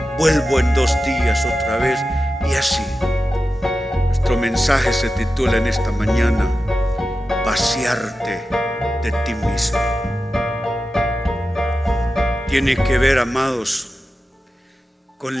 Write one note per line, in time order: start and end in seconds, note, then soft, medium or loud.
0.00 0.21 B1 medium
0.00 0.27 G#4 medium
0.00 0.26 C#5 medium
0.00 0.28 C#5 medium
0.00 0.25 G#5 medium
0.26 0.52 B1 medium
0.26 0.56 G#4 soft
0.26 0.57 C#5 soft
0.26 0.42 D#5 medium
0.26 0.57 G#5 soft
0.45 2.38 F5 medium
0.57 0.94 C#2 medium
0.57 0.88 G#4 medium
0.57 0.88 C#5 medium
0.57 0.87 F5 medium
0.57 0.86 G#5 medium
0.87 1.18 G#4 soft
0.87 1.19 C#5 soft
0.87 1.18 G#5 soft
1.03 1.15 C#2 medium
1.18 1.43 C#2 medium
1.18 1.49 G#4 medium
1.18 1.49 C#5 medium
1.18 1.49 F5 medium
1.18 1.47 G#5 medium
1.49 1.74 F2 medium
1.49 1.79 G#4 soft
1.49 1.80 C#5 soft
1.49 1.79 G#5 medium
1.79 2.04 C#3 medium
1.79 2.41 G#4 medium
1.79 2.43 C#5 medium
1.79 2.40 F5 medium
1.79 2.40 G#5 medium
2.10 2.35 C#2 medium
2.40 2.53 D#2 medium
2.40 2.72 G#4 medium
2.40 2.71 C#5 medium
2.40 2.44 F5 medium
2.40 2.70 G#5 medium
2.71 2.84 C#2 medium
2.71 3.01 G#4 soft
2.71 2.99 C#5 soft
2.71 3.02 G#5 soft
2.87 2.99 B1 medium
3.01 3.52 F#1 medium
3.01 3.32 F#4 medium
3.01 3.32 A#4 medium
3.01 3.32 C#5 medium
3.01 3.30 F#5 medium
3.32 3.62 F#4 soft
3.32 3.63 A#4 medium
3.32 3.62 F#5 medium
3.62 3.88 A#1 medium
3.62 3.94 F#4 medium
3.62 3.93 A#4 medium
3.62 3.93 C#5 medium
3.62 3.91 F#5 medium
3.92 4.31 F1 medium
3.92 4.23 F#4 soft
3.92 4.24 A#4 soft
3.92 4.23 F#5 medium
4.23 4.55 F#4 medium
4.23 4.54 A#4 medium
4.23 4.54 C#5 medium
4.23 4.53 F#5 medium
4.54 5.05 F#1 medium
4.54 4.84 F#4 soft
4.54 4.85 A#4 medium
4.54 4.85 F#5 medium
4.84 5.45 F#4 medium
4.84 5.47 A#4 medium
4.84 5.44 C#5 medium
4.84 5.46 F#5 loud
5.15 5.41 F1 medium
5.46 6.09 F#1 medium
5.46 5.77 F#4 medium
5.46 5.76 A#4 medium
5.46 5.76 C#5 medium
5.46 5.75 F#5 medium
5.76 6.07 F#4 soft
5.76 6.07 A#4 medium
5.76 6.07 F#5 medium
6.07 6.33 C#2 medium
6.07 6.38 F#4 medium
6.07 6.38 A#4 medium
6.07 6.38 C#5 medium
6.07 6.37 F#5 medium
6.38 6.68 A#1 medium
6.38 6.68 F#4 soft
6.38 6.69 A#4 soft
6.38 6.68 F#5 medium
6.68 6.93 F#1 medium
6.68 6.99 F#4 medium
6.68 6.99 A#4 medium
6.68 6.99 C#5 medium
6.68 6.97 F#5 medium
6.98 7.49 F#1 medium
6.98 7.29 F#4 medium
6.98 7.29 A#4 medium
6.98 7.29 F#5 medium
7.29 7.60 F#4 medium
7.29 7.59 A#4 loud
7.29 7.60 C#5 medium
7.29 7.59 F#5 medium
7.59 8.35 A#1 medium
7.59 8.22 G#4 medium
7.59 8.21 A#4 medium
7.59 8.22 D5 medium
7.59 8.19 F5 medium
8.20 8.51 G#4 soft
8.20 8.52 A#4 medium
8.20 8.51 F5 medium
8.50 8.82 A#1 medium
8.50 8.83 G#4 medium
8.50 8.82 A#4 loud
8.50 8.82 D5 medium
8.50 8.80 F5 loud
8.81 9.20 D2 loud
8.81 9.12 G#4 soft
8.81 9.13 A#4 medium
8.81 9.12 F5 medium
9.12 9.43 G#4 medium
9.12 9.43 A#4 medium
9.12 9.43 D5 medium
9.12 9.41 F5 medium
9.43 9.93 A#1 medium
9.43 9.73 G#4 medium
9.43 9.74 A#4 medium
9.43 9.73 F5 medium
9.73 10.33 G#4 medium
9.73 10.35 A#4 medium
9.73 10.32 D5 medium
9.73 10.34 F5 medium
10.04 10.29 G#1 medium
10.33 10.84 A#1 medium
10.33 10.65 G#4 medium
10.33 10.64 A#4 medium
10.33 10.65 D5 medium
10.33 10.63 F5 medium
10.64 10.94 G#4 medium
10.64 10.95 A#4 medium
10.64 10.95 F5 medium
10.94 11.21 A#1 medium
10.94 11.26 G#4 loud
10.94 11.26 A#4 medium
10.94 11.26 D5 medium
10.94 11.24 F5 loud
11.25 11.56 F2 medium
11.25 11.55 G#4 soft
11.25 11.56 A#4 medium
11.25 11.56 F5 medium
11.55 11.81 D2 loud
11.55 11.87 G#4 medium
11.55 11.86 A#4 medium
11.55 11.87 D5 medium
11.55 11.84 F5 medium
11.85 12.12 A#1 medium
11.85 12.15 G#4 medium
11.85 12.16 A#4 medium
11.85 12.17 F5 medium
12.16 12.30 A#1 medium
12.16 12.78 G#4 medium
12.16 12.79 A#4 loud
12.16 12.77 D5 medium
12.16 12.79 F5 loud
12.47 12.60 D2 medium
12.63 12.76 A#1 medium
12.77 13.07 F#1 medium
12.77 13.03 F#4 medium
12.77 13.04 A#4 medium
12.77 13.03 C#5 medium
12.77 13.04 F#5 medium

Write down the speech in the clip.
vuelvo en dos días otra vez y así. Nuestro mensaje se titula en esta mañana, vaciarte de ti mismo. Tiene que ver, amados, con